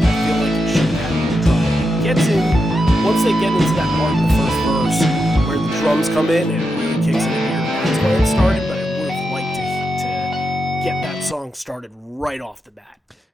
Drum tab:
HH |o---o---o---o---|o---o---o---o---|----------------|----------------|
SD |----o--o----o---|----o-------o---|------------o---|----------------|
T2 |----------------|----------------|-------------o--|----------------|
FT |----------------|----------------|---------------o|----------------|
BD |o-------o-----o-|o-------o-----o-|--------------o-|----------------|